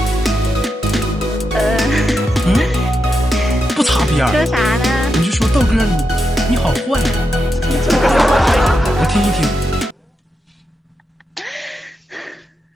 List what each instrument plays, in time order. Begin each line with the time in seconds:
Already playing: detuned saw bass G#1, synth pluck C#6
0.00 supersaw synth G#3 E4 F#4 B4 C#5
0.07 open hi-hat
0.26 detuned saw bass G#1, supersaw synth G#3 E4 F#4 B4 D#5, marimba E5, synth pluck D#6, snare, closed hi-hat
0.45 marimba C#5, closed hi-hat
0.55 detuned saw bass G#1, supersaw synth G#3 E4 F#4 B4 D#5, marimba B4, synth pluck D#6
0.64 marimba B4, snare, closed hi-hat
0.83 detuned saw bass G#1, supersaw synth G#3 E4 F#4 B4 D#5, synth pluck D#6, closed hi-hat
0.86 closed hi-hat
0.89 closed hi-hat
0.93 snare
1.02 detuned saw bass G#1, supersaw synth G#3 E4 F#4 B4 D#5, synth pluck D#6, closed hi-hat
1.21 detuned saw bass G#1, supersaw synth G#3 E4 F#4 B4 D#5, marimba B4, synth pluck D#6, closed hi-hat
1.40 closed hi-hat
1.51 detuned saw bass G#1, supersaw synth G#3 E4 F#4 B4 C#5, synth pluck C#6
1.59 marimba B4, open hi-hat
1.78 detuned saw bass G#1, supersaw synth G#3 E4 F#4 B4 D#5, synth pluck D#6, snare, closed hi-hat
1.98 closed hi-hat
2.08 marimba B4, snare
2.17 detuned saw bass G#2, supersaw synth G#3 E4 F#4 B4 E5, synth pluck E6, closed hi-hat
2.27 detuned saw bass G#2, supersaw synth G#3 E4 F#4 B4 C#5, synth pluck C#6, kick
2.36 detuned saw bass B1, supersaw synth B3 F#4 G#4 C#5 D#5, marimba B4, synth pluck D#6, kick, snare, closed hi-hat
2.40 closed hi-hat
2.43 closed hi-hat
2.47 marimba B4
2.55 detuned saw bass B1, supersaw synth B3 F#4 G#4 C#5 D#5, synth pluck D#6, kick, closed hi-hat
2.74 detuned saw bass B1, supersaw synth B3 F#4 G#4 C#5 D#5, synth pluck D#6, closed hi-hat
2.85 marimba F#5
2.93 closed hi-hat
3.04 detuned saw bass B1, supersaw synth B3 F#4 G#4 C#5 D#5, marimba F#5, synth pluck D#6
3.12 open hi-hat
3.31 detuned saw bass B1, supersaw synth B3 F#4 G#4 C#5 D#5, marimba D#5, synth pluck D#6, snare, closed hi-hat
3.51 closed hi-hat
3.61 detuned saw bass B1, supersaw synth B3 F#4 G#4 C#5 D#5, synth pluck D#6
3.70 snare, closed hi-hat
3.80 marimba B4
3.89 detuned saw bass B1, supersaw synth B3 F#4 G#4 C#5 D#5, synth pluck D#6, closed hi-hat
3.92 closed hi-hat
3.95 closed hi-hat
3.99 snare
4.08 detuned saw bass B1, supersaw synth B3 F#4 G#4 C#5 D#5, synth pluck D#6, closed hi-hat
4.27 detuned saw bass B1, supersaw synth B3 F#4 G#4 C#5 D#5, synth pluck D#6, closed hi-hat
4.37 marimba B4
4.46 marimba B4, closed hi-hat
4.56 detuned saw bass B1, supersaw synth B3 F#4 G#4 C#5 D#5, marimba B4, synth pluck D#6
4.65 open hi-hat
4.84 detuned saw bass B1, supersaw synth B3 F#4 G#4 C#5 D#5, synth pluck D#6, snare, closed hi-hat
5.03 closed hi-hat
5.14 detuned saw bass B1, supersaw synth B3 F#4 G#4 C#5 D#5, synth pluck D#6, snare
5.22 closed hi-hat
5.33 kick
5.42 detuned saw bass B1, supersaw synth B3 F#4 G#4 C#5 D#5, synth pluck D#6, kick, snare, closed hi-hat
5.45 closed hi-hat
5.48 closed hi-hat
5.61 detuned saw bass E1, supersaw synth E3 E4 G#4 D#5 F#5, synth pluck F#6, kick, closed hi-hat
5.80 detuned saw bass E1, supersaw synth E3 E4 G#4 D#5 F#5, synth pluck F#6, closed hi-hat
5.90 marimba F#5
5.99 closed hi-hat
6.09 detuned saw bass E1, supersaw synth E3 E4 G#4 D#5 F#5, marimba F#5, synth pluck F#6
6.18 open hi-hat
6.37 detuned saw bass E1, supersaw synth E3 E4 G#4 D#5 F#5, marimba E5, synth pluck F#6, snare, closed hi-hat
6.56 marimba C#5, closed hi-hat
6.67 detuned saw bass E1, supersaw synth E3 E4 G#4 D#5 F#5, marimba B4, synth pluck F#6
6.75 marimba B4, snare, closed hi-hat
6.94 detuned saw bass E1, supersaw synth E3 E4 G#4 D#5 F#5, synth pluck F#6, closed hi-hat
6.98 closed hi-hat
7.01 closed hi-hat
7.05 snare
7.13 detuned saw bass E1, supersaw synth E3 E4 G#4 D#5 F#5, synth pluck F#6, closed hi-hat
7.32 detuned saw bass E1, supersaw synth E3 E4 G#4 D#5 F#5, marimba B4, synth pluck F#6, closed hi-hat
7.52 closed hi-hat
7.62 detuned saw bass E1, supersaw synth E3 E4 G#4 D#5 F#5, synth pluck F#6
7.71 marimba B4, open hi-hat
7.90 detuned saw bass E1, supersaw synth E3 E4 G#4 D#5 F#5, synth pluck F#6, snare, closed hi-hat
8.09 closed hi-hat
8.19 marimba B4, snare
8.28 detuned saw bass E1, supersaw synth E3 E4 G#4 D#5 G#5, synth pluck G#6, closed hi-hat
8.39 detuned saw bass E1, supersaw synth E3 E4 G#4 D#5 F#5, synth pluck F#6, kick
8.47 detuned saw bass E1, supersaw synth E3 E4 G#4 D#5 F#5, marimba B4, synth pluck F#6, kick, snare, closed hi-hat
8.51 closed hi-hat
8.54 closed hi-hat
8.58 marimba B4
8.64 detuned saw bass F#1, supersaw synth F#3 F#4 G#4 B4 E5, grand piano G#3 B3 C#4 E4, synth pluck E6, kick, closed hi-hat
8.85 detuned saw bass F#1, supersaw synth F#3 F#4 G#4 B4 E5, synth pluck E6, closed hi-hat
8.96 marimba F#5
9.05 closed hi-hat
9.15 detuned saw bass F#1, supersaw synth F#3 F#4 G#4 B4 D#5, marimba F#5, synth pluck D#6
9.22 grand piano G#3 B3 C#4, open hi-hat
9.26 grand piano F#4
9.43 detuned saw bass F#1, supersaw synth F#3 F#4 G#4 B4 E5, marimba E5, synth pluck E6, snare, closed hi-hat
9.62 closed hi-hat
9.72 detuned saw bass F#1, supersaw synth F#3 F#4 G#4 B4 E5, synth pluck E6
9.81 snare, closed hi-hat